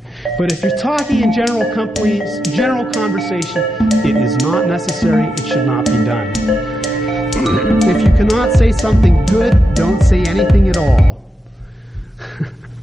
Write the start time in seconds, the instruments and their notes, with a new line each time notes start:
0.25 ambient pad D4, synth drone A4, synth bell D5
0.30 ambient pad G4
0.50 closed hi-hat
0.63 synth bell C5
0.89 ambient pad C5
0.97 synth bell D5, ambient pad E6, closed hi-hat
1.12 high tom
1.23 synth bell F5
1.47 closed hi-hat
1.61 synth bell C5
1.96 synth bell D5, closed hi-hat, high tom
2.20 synth bell D5
2.45 closed hi-hat
2.58 synth bell C5
2.94 synth bell D5, closed hi-hat
3.18 synth bell F5
3.42 closed hi-hat
3.56 synth bell C5
3.80 high tom
3.91 synth bell D5, closed hi-hat
4.05 high tom
4.16 synth bell D5
4.40 closed hi-hat
4.53 synth bell C5
4.89 synth bell D5, closed hi-hat
5.02 high tom
5.13 synth bell F5
5.38 closed hi-hat
5.51 synth bell C5
5.86 synth bell D5, closed hi-hat, high tom
6.11 synth bell D5
6.35 closed hi-hat, high tom
6.48 synth bell C5
6.84 synth bell D5, closed hi-hat
7.08 synth bell F5
7.33 closed hi-hat
7.46 synth bell D6, closed hi-hat
7.57 synth bell C5
7.70 high tom
7.81 synth bell F5, closed hi-hat
7.95 synth bell D5, high tom
8.06 synth bell D5, kick
8.30 closed hi-hat
8.44 synth bell C5
8.55 kick
8.79 synth bell D5, closed hi-hat
8.92 kick, high tom
9.03 synth bell F5, kick
9.28 closed hi-hat, low conga
9.41 synth bell C5
9.52 kick, low conga
9.76 synth bell D5, closed hi-hat, high tom
10.01 synth bell D5, kick
10.18 ambient pad D5
10.25 closed hi-hat
10.39 synth bell C5, ambient pad F5
10.50 kick
10.74 synth bell D5, closed hi-hat
10.87 kick
10.98 synth bell F5, kick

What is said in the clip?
But if you're talking in general companies, general conversation, it is not necessary. It should not be done. if you cannot say something good, don't say anything at all.